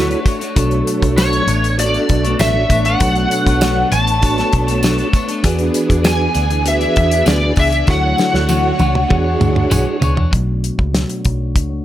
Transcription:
Already playing: picked electric bass D2, clean electric guitar D3 F#3 A3 D4, string machine A3 D4 F#4 C#5, tonewheel organ E4 F#4 A4 C#5, electric slide guitar B4
0.09 clean electric guitar A3 D4 F#4 C#5, closed hi-hat
0.24 clean electric guitar A3 D4 F#4 C#5, kick, closed hi-hat, tambourine
0.39 clean electric guitar A3 D4 F#4 C#5, closed hi-hat
0.56 picked electric bass B1, clean electric guitar B2 F#3 A3 D4 A4 C#5, string machine B3 D4, tonewheel organ D4 F#4 A4 C#5, kick, closed hi-hat, tambourine
0.71 closed hi-hat
0.87 closed hi-hat, tambourine
1.00 picked electric bass B1, clean electric guitar D4 A4 C#5, kick, closed hi-hat
1.04 clean electric guitar A3
1.16 clean electric guitar B2 F#3 A3 D4 A4 C#5, electric slide guitar C#5, snare, tambourine
1.33 closed hi-hat
1.46 picked electric bass A1, clean electric guitar A3 D4 A4 C#5, closed hi-hat, tambourine
1.64 closed hi-hat
1.77 clean electric guitar A3 D4 A4 C#5, tonewheel organ D4 F#4 A4 C5, electric slide guitar D5, closed hi-hat
1.86 tonewheel organ D5
1.94 clean electric guitar A3 D4 A4, closed hi-hat
2.09 picked electric bass B1, kick, closed hi-hat, tambourine
2.23 clean electric guitar A3 D4 A4 C#5, closed hi-hat
2.39 picked electric bass A1, clean electric guitar B2 F#3 A3 D4 A4 C#5, electric slide guitar E5, snare, tambourine
2.54 clean electric guitar A3 D4 A4 C#5
2.69 picked electric bass A1, clean electric guitar A3 D4 A4 C#5, kick, closed hi-hat, tambourine
2.85 clean electric guitar A3 D4 A4 C#5, electric slide guitar F#5, closed hi-hat
2.99 picked electric bass B1, clean electric guitar B2 F#3 A3 D4 A4 C#5, tonewheel organ D4 F#4 A4 C#5, kick, closed hi-hat, tambourine
3.15 closed hi-hat
3.31 closed hi-hat, tambourine
3.46 picked electric bass B1, clean electric guitar A3 D4 A4 C#5, kick, closed hi-hat
3.61 clean electric guitar B2 F#3 A3 D4 A4 C#5, snare, tambourine
3.91 picked electric bass A1, clean electric guitar A3 D4 A4 C#5, electric slide guitar A5, closed hi-hat, tambourine
4.07 closed hi-hat
4.21 clean electric guitar A3 D4 A4 C#5, tonewheel organ D4 F#4 A4 C#5, kick, closed hi-hat
4.37 clean electric guitar A3 D4 A4 C#5, snare, closed hi-hat
4.53 picked electric bass B1, kick, closed hi-hat
4.67 clean electric guitar D4 A4 C#5, closed hi-hat
4.71 clean electric guitar A3
4.83 clean electric guitar B2 F#3 A3 D4 A4 C#5, snare, tambourine
4.98 clean electric guitar A3 D4 A4 C#5, closed hi-hat
5.13 clean electric guitar A3 D4 A4 C#5, kick, closed hi-hat, tambourine
5.28 clean electric guitar A3 D4 A4 C#5, closed hi-hat
5.43 picked electric bass E2, clean electric guitar E3 B3 D4 G#4 D5, string machine E3 G#4, tonewheel organ D4 F#4 G#4 B4, kick, closed hi-hat, tambourine
5.59 closed hi-hat
5.74 closed hi-hat, tambourine
5.89 picked electric bass E2, clean electric guitar D4 G#4 D5, kick, closed hi-hat
6.03 clean electric guitar E3 B3 D4 G#4 D5, electric slide guitar G#5, snare, tambourine
6.34 picked electric bass D2, clean electric guitar B3 D4 G#4 D5, closed hi-hat, tambourine
6.51 closed hi-hat
6.65 tonewheel organ D4 F#4 G#4 B4, electric slide guitar E5, closed hi-hat
6.79 clean electric guitar G#4 D5, closed hi-hat
6.83 clean electric guitar D4
6.96 picked electric bass E2, kick, closed hi-hat
7.10 clean electric guitar D4 G#4 D5, closed hi-hat
7.25 picked electric bass D2, clean electric guitar E3 B3 D4 G#4 D5, electric slide guitar D5, snare, tambourine
7.40 clean electric guitar D4 G#4 D5
7.55 picked electric bass C#2, clean electric guitar B3 D4 G#4 D5, kick, open hi-hat, tambourine
7.59 electric slide guitar E5
7.70 clean electric guitar D4 G#4 D5, closed hi-hat
7.86 picked electric bass D2, clean electric guitar D3 F#3 A3 D4 F#4 C#5, string machine A3 D4 F#4 C#5, tonewheel organ E4 F#4 A4 C#5, kick, snare, tambourine
7.90 electric slide guitar F#5
8.18 snare, tambourine
8.32 picked electric bass D2, clean electric guitar A3 D4 F#4 C#5, snare
8.47 clean electric guitar D3 F#3 A3 D4 F#4 C#5, high tom, tambourine
8.78 picked electric bass C#2, clean electric guitar A3 D4 F#4, high tom, tambourine
8.82 clean electric guitar C#5
8.95 mid tom
9.08 picked electric bass E2, string machine E3 G#3 D4, clean electric guitar B3 D4 G#4 C#5, tonewheel organ D4 F#4 G#4 C#5, kick, mid tom
9.24 clean electric guitar D4 G#4 C#5
9.41 picked electric bass D2, mid tom, tambourine
9.56 mid tom
9.70 picked electric bass B1, clean electric guitar E3 B3 D4 G#4 C#5, mid tom, tambourine
9.85 clean electric guitar D4 G#4 C#5
10.00 picked electric bass C#2, clean electric guitar B3 D4 G#4 C#5, floor tom, tambourine
10.15 picked electric bass E2, clean electric guitar D4 G#4 C#5, floor tom
10.31 picked electric bass B1, clean electric guitar B2 F#3 A3 D4 F#4, kick, closed hi-hat
10.64 closed hi-hat
10.77 picked electric bass C#2, clean electric guitar A3 D4 F#4 C#5, kick
10.92 clean electric guitar B2 F#3 A3 D4 F#4 C#5, snare, closed hi-hat
11.09 closed hi-hat
11.24 picked electric bass B1, clean electric guitar A3 D4 F#4 C#5, kick, closed hi-hat
11.55 picked electric bass C#2, kick, closed hi-hat
11.69 clean electric guitar A3 D4 F#4 C#5

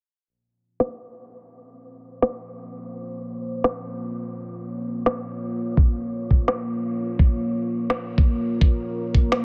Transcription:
0.09 ambient pad A#3
0.20 ambient pad F4
0.34 ambient pad C5
0.50 ambient pad C#5
0.80 snare
2.22 snare
3.64 snare
5.06 snare
5.77 kick
6.31 kick
6.48 snare
6.67 ambient pad A#4
7.19 kick
7.90 snare
8.18 kick
8.61 kick
9.15 kick
9.32 snare

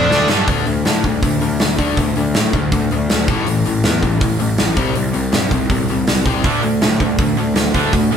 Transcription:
Already playing: lead electric guitar D4 D5
0.09 picked electric bass D2, distorted electric guitar D3 A3 D4, snare
0.28 picked electric bass G2, distorted electric guitar D3 A3 D4, snare
0.48 picked electric bass D2, distorted electric guitar D3 A3 D4, kick, open hi-hat
0.67 picked electric bass D2, distorted electric guitar D3 A3, open hi-hat
0.85 picked electric bass A2, distorted electric guitar D3 A3, snare, open hi-hat
1.04 picked electric bass D2, distorted electric guitar D3 A3, kick, open hi-hat
1.22 picked electric bass D2, distorted electric guitar D3 A3, kick, open hi-hat
1.41 picked electric bass D2, distorted electric guitar D3 A3, open hi-hat
1.60 picked electric bass D2, distorted electric guitar D3 A3, snare, open hi-hat
1.79 picked electric bass D2, distorted electric guitar D3 A3 D4, kick, open hi-hat
1.97 picked electric bass D2, distorted electric guitar D3 A3, kick, open hi-hat
2.16 picked electric bass D2, distorted electric guitar D3 A3, open hi-hat
2.34 picked electric bass A2, distorted electric guitar D3 A3, snare, open hi-hat
2.53 picked electric bass D2, distorted electric guitar D3 A3, kick, open hi-hat
2.72 picked electric bass D2, distorted electric guitar D3 A3, kick, open hi-hat
2.91 picked electric bass D2, distorted electric guitar D3 A3, open hi-hat
3.10 picked electric bass D2, distorted electric guitar D3 A3, snare, open hi-hat
3.28 picked electric bass A1, distorted electric guitar A2 E3 A3, kick, open hi-hat
3.47 picked electric bass A1, distorted electric guitar A2 E3, open hi-hat
3.66 picked electric bass A1, distorted electric guitar A2 E3, open hi-hat
3.83 picked electric bass E2, distorted electric guitar A2 E3, snare, open hi-hat
4.02 picked electric bass A1, distorted electric guitar A2 E3, kick, open hi-hat
4.21 picked electric bass A1, distorted electric guitar A2 E3, kick, open hi-hat
4.39 picked electric bass A1, distorted electric guitar A2 E3, open hi-hat
4.58 picked electric bass A1, distorted electric guitar A2 E3, snare, open hi-hat
4.76 picked electric bass C2, distorted electric guitar C3 G3 C4, kick, open hi-hat
4.95 picked electric bass C2, distorted electric guitar C3 G3, open hi-hat
5.13 picked electric bass C2, distorted electric guitar C3 G3, open hi-hat
5.32 picked electric bass G2, distorted electric guitar C3 G3, snare, open hi-hat
5.51 picked electric bass C2, distorted electric guitar C3 G3, kick, open hi-hat
5.70 picked electric bass C2, distorted electric guitar C3 G3, kick, open hi-hat
5.88 picked electric bass C2, distorted electric guitar C3 G3, open hi-hat
6.07 picked electric bass C2, distorted electric guitar C3 G3, snare, open hi-hat
6.26 picked electric bass C2, distorted electric guitar C3 G3 C4, kick, open hi-hat
6.44 picked electric bass D2, distorted electric guitar D3 A3 D4, kick, open hi-hat
6.63 picked electric bass D2, distorted electric guitar D3 A3, open hi-hat
6.82 picked electric bass A2, distorted electric guitar D3 A3, snare, open hi-hat
7.00 picked electric bass D2, distorted electric guitar D3 A3, kick, open hi-hat
7.18 picked electric bass D2, distorted electric guitar D3 A3, kick, open hi-hat
7.37 picked electric bass D2, distorted electric guitar D3 A3, open hi-hat
7.55 picked electric bass D2, distorted electric guitar D3 A3, snare, open hi-hat
7.74 picked electric bass D2, distorted electric guitar D3 A3 D4, kick, open hi-hat
7.93 picked electric bass D2, distorted electric guitar D3 A3, kick, open hi-hat
8.11 picked electric bass D2, distorted electric guitar D3 A3, open hi-hat

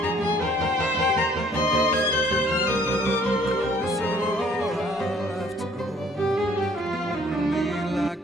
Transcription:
Already playing: viola G#4
0.02 cello F2, violin G#4 A#5
0.21 cello F2, violin G#4 G#5
0.40 cello E2, violin A#4 G5, viola C5
0.60 cello E2, violin A#4
0.78 cello E2, violin A#4 E5
0.97 cello E2, violin A#4 G5
1.16 cello E2, violin A#4 A#5
1.35 cello E2, violin A#4
1.54 cello D#2, violin C5 C6, viola D#5
1.73 cello D#2, violin C5
1.92 cello D#2, violin C5 G#6
2.11 cello D#2, violin C5 G6, viola C5
2.30 cello D#2, violin C5
2.49 cello D#2, violin C5 F6
2.67 cello C2, viola A#4, violin C5 D#6
2.86 cello C2, violin C5
3.05 cello C2, violin C5 D6
3.24 cello C2, violin C5 C6
3.44 cello C2, violin C5
3.62 cello C2, violin C5 G5
3.82 cello F2, viola G#4, violin C5 G#5
4.01 cello F2, violin C5 A#5
4.20 cello F2, violin C5 C6
4.41 cello F2, violin D5 A#5
4.60 cello F2, violin D5 G#5
4.79 cello F2, violin D5 F5
4.99 cello G2, viola G4, violin C5 D#5
5.19 cello G2, violin C5
5.39 cello G2, violin C5
5.58 cello G2, violin B4
5.78 cello G2, violin C5
5.98 cello G2, violin D5
6.17 cello G2, viola G4, violin G4
6.36 cello G#2, viola G#4, violin G#4
6.56 cello G2, viola G4, violin G4
6.75 cello F2, viola F4, violin F4
7.14 cello D#2, viola D#4, violin D#4
7.32 cello D2, viola D4, violin D4
7.52 cello D#2, violin D#4, viola D#4
7.71 cello F2, violin F4, viola F4
7.90 cello D2, violin D4, viola D4

